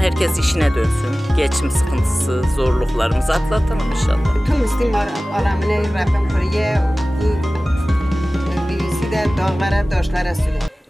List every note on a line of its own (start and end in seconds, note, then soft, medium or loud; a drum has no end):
0.00 0.37 D#2 loud
0.00 0.39 C3 medium
0.00 0.63 D#3 medium
0.00 0.39 C4 loud
0.00 0.57 D#4 medium
0.00 0.62 D#4 loud
0.00 0.58 C5 medium
0.00 0.60 G5 medium
0.00 0.13 A#5 medium
0.00 0.12 F6 medium
0.16 0.62 G3 medium
0.16 0.34 C6 medium
0.16 0.38 D#6 medium
0.16 closed hi-hat medium
0.28 cross-stick loud
0.39 0.61 D#2 loud
0.39 0.62 C3 medium
0.39 0.57 D#6 medium
0.39 0.60 F6 medium
0.39 kick loud
0.61 0.83 C#2 loud
0.61 1.51 C#3 medium
0.61 2.42 F4 medium
0.61 2.42 C#5 medium
0.61 2.41 G#5 loud
0.61 1.25 C#6 loud
0.61 1.05 G6 loud
0.61 kick loud
0.61 closed hi-hat medium
0.84 1.28 G#2 loud
0.84 1.74 F3 medium
0.84 kick loud
0.84 open hi-hat medium
1.07 2.21 C#4 medium
1.07 1.29 F6 medium
1.07 closed hi-hat soft
1.13 closed hi-hat medium
1.19 closed hi-hat medium
1.24 closed hi-hat medium
1.30 1.73 C#2 loud
1.30 2.43 F4 medium
1.30 1.48 G#5 medium
1.30 1.51 D#6 medium
1.30 kick medium
1.30 closed hi-hat medium
1.52 2.19 C#3 medium
1.52 1.71 C6 medium
1.52 2.39 C#6 medium
1.52 clap loud
1.52 closed hi-hat medium
1.75 1.97 C#2 loud
1.75 2.43 F3 medium
1.75 1.93 A#5 medium
1.75 kick medium
1.75 closed hi-hat medium
1.87 cross-stick loud
1.98 2.42 F2 loud
1.98 2.43 G#3 medium
1.98 2.16 C6 medium
1.98 kick medium
1.98 closed hi-hat medium
2.20 2.43 C#3 medium
2.20 closed hi-hat medium
2.43 2.65 D#1 loud
2.43 3.33 D#3 loud
2.43 6.03 D#4 medium
2.43 4.23 A#4 medium
2.43 4.23 G5 medium
2.43 3.07 A#5 loud
2.43 kick loud
2.43 closed hi-hat medium
2.66 3.02 D#1 loud
2.66 3.56 G3 medium
2.66 3.76 D#6 medium
2.66 kick loud
2.66 closed hi-hat medium
2.89 4.02 D#4 loud
2.89 closed hi-hat medium
3.01 3.11 G2 loud
3.11 3.48 D#1 loud
3.11 4.25 D#5 medium
3.11 3.30 G5 medium
3.11 kick medium
3.11 closed hi-hat medium
3.34 4.01 D#3 loud
3.34 3.77 A#5 medium
3.34 clap loud
3.34 closed hi-hat medium
3.46 3.56 G1 loud
3.57 3.93 D#1 loud
3.57 4.25 G3 medium
3.57 kick loud
3.57 closed hi-hat medium
3.79 4.25 A#3 medium
3.79 3.98 C6 medium
3.79 4.01 C#6 medium
3.79 closed hi-hat medium
3.92 4.02 G1 loud
3.92 cross-stick loud
4.02 4.24 A#1 loud
4.02 4.25 D#3 medium
4.02 4.21 C#6 medium
4.02 4.24 D#6 medium
4.02 kick loud
4.25 4.47 G#1 loud
4.25 5.15 G#2 loud
4.25 7.85 C5 medium
4.25 6.05 G#5 medium
4.25 4.89 C6 loud
4.25 4.68 F6 loud
4.25 kick loud
4.25 closed hi-hat medium
4.48 5.03 G#1 loud
4.48 5.37 D#3 medium
4.48 kick loud
4.48 open hi-hat medium
4.70 5.84 C4 loud
4.70 4.93 D#6 medium
4.70 closed hi-hat medium
4.93 6.07 D#4 medium
4.93 5.12 G#5 medium
4.93 5.15 C#6 medium
4.93 closed hi-hat soft
5.01 closed hi-hat medium
5.09 closed hi-hat medium
5.16 5.83 G#2 medium
5.16 6.03 C6 medium
5.16 5.35 C6 medium
5.16 clap loud
5.16 closed hi-hat medium
5.39 6.04 D#2 loud
5.39 6.07 D#3 medium
5.39 5.57 A#5 medium
5.39 kick medium
5.39 closed hi-hat medium
5.51 cross-stick loud
5.62 6.07 G#3 medium
5.62 5.80 C6 medium
5.62 closed hi-hat medium
5.84 6.07 G#2 medium
5.84 closed hi-hat medium
6.07 6.29 C2 loud
6.07 6.97 C3 medium
6.07 7.87 D#4 medium
6.07 7.87 G5 medium
6.07 6.71 C6 loud
6.07 kick loud
6.07 closed hi-hat medium
6.30 6.66 D#2 loud
6.30 7.19 D#3 medium
6.30 7.39 F6 medium
6.30 kick loud
6.30 closed hi-hat medium
6.52 7.66 C4 medium
6.52 closed hi-hat medium
6.64 6.75 C3 loud
6.75 7.19 C2 loud
6.75 7.89 D#4 loud
6.75 6.93 G5 medium
6.75 kick medium
6.75 closed hi-hat medium
6.98 7.64 C3 medium
6.98 7.41 A#5 medium
6.98 clap loud
6.98 closed hi-hat medium
7.20 7.64 D#2 loud
7.20 7.89 D#3 medium
7.20 kick medium
7.20 closed hi-hat medium
7.43 7.89 G3 medium
7.43 7.62 C6 loud
7.43 7.65 D#6 medium
7.43 closed hi-hat medium
7.55 cross-stick medium
7.66 7.88 D#2 loud
7.66 7.89 C3 medium
7.66 7.84 D#6 medium
7.66 7.88 F6 medium
7.66 kick loud
7.88 9.21 C#2 loud
7.88 8.78 C#3 medium
7.88 9.69 F4 medium
7.88 9.69 C#5 medium
7.88 9.69 G#5 medium
7.88 8.53 C#6 loud
7.88 8.32 G6 loud
7.88 kick loud
7.88 snare medium
7.88 closed hi-hat medium
8.01 snare medium
8.11 9.01 F3 medium
8.11 snare medium
8.11 open hi-hat medium
8.24 snare medium
8.34 9.48 C#4 medium
8.34 8.56 F6 medium
8.34 snare medium
8.34 closed hi-hat soft
8.40 closed hi-hat medium
8.46 snare medium
8.46 closed hi-hat medium
8.52 closed hi-hat medium
8.57 9.70 F4 medium
8.57 8.75 G#5 medium
8.57 8.79 D#6 medium
8.57 snare medium
8.57 closed hi-hat medium
8.69 snare medium
8.79 9.46 C#3 medium
8.79 8.98 C6 medium
8.79 9.67 C#6 medium
8.79 snare medium
8.79 closed hi-hat medium
8.92 snare medium
9.02 9.71 F3 medium
9.02 9.21 A#5 medium
9.02 snare loud
9.02 closed hi-hat medium
9.14 snare medium
9.25 9.69 F2 loud
9.25 9.71 G#3 medium
9.25 9.43 C6 medium
9.25 kick loud
9.25 snare loud
9.25 closed hi-hat medium
9.37 snare medium
9.48 9.71 C#3 medium
9.48 snare loud
9.48 closed hi-hat medium
9.60 snare loud
9.70 9.92 D#1 loud
9.70 10.60 D#3 medium
9.70 kick loud
9.70 closed hi-hat medium
9.93 10.29 D#1 loud
9.93 10.68 G3 medium
9.93 kick medium
10.16 10.68 D#4 medium
10.16 closed hi-hat medium
10.28 10.38 G2 loud
10.39 10.68 D#1 loud
10.39 10.68 D#5 medium
10.39 kick medium
10.39 closed hi-hat medium
10.61 10.68 D#3 loud
10.61 clap loud
10.61 closed hi-hat medium